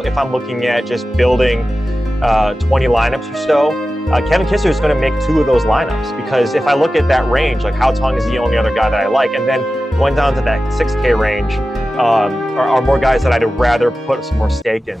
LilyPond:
<<
  \new Staff \with { instrumentName = "Flugelhorn" } { \time 4/4 \key aes \major \tempo 4 = 82 r1 | r8 ees''8 c''8 bes'8 aes'8 c''4 bes'8 | aes'8 g'8 f'4. r8 des''8 c''8~ | c''8 c''4 bes'8 aes'4. g'8~ |
g'2. r4 | }
  \new Staff \with { instrumentName = "Twelve-string acoustic guitar" } { \time 4/4 \key aes \major <aes, c' f' aes'>16 c'16 f'16 c'16 aes'16 c'16 aes'16 c'16 aes,16 c'16 f'16 c'16 aes'16 c'16 aes'16 c'16 | aes,16 c'16 ees'16 c'16 c''16 c'16 c''16 c'16 aes,16 c'16 ees'16 c'16 c''16 c'16 c''16 c'16 | aes,16 c'16 ees'16 c'16 c''16 c'16 c''16 c'16 aes,16 c'16 ees'16 c'8 c'16 c''16 c'16 | aes,16 c'16 f'16 c'16 aes'16 c'16 aes'16 c'16 aes,16 c'16 f'16 c'16 aes'16 c'8 c'16 |
ees16 des'16 ees'16 des'16 bes'16 des'16 bes'16 des'16 ees16 des'16 ees'16 des'16 bes'16 des'16 bes'16 des'16 | }
  \new Staff \with { instrumentName = "Sub bass" } { \clef bass \time 4/4 \key aes \major aes,,16 r4 r16 ees,16 aes,,4~ aes,,16 ees,,16 r16 ees,16 aes,,16 | aes,,16 r4 r16 ees,16 aes,,4. r16 aes,,16 r16 | aes,,16 r4 r16 ees,16 aes,,4. r16 c,16 r16 | aes,,16 r4 r16 ees,16 aes,,4. r16 aes,,16 r16 |
ees,,16 r4 r16 bes,,16 ees,,16 ees,16 r16 bes,,16 r8. des,16 r16 | }
>>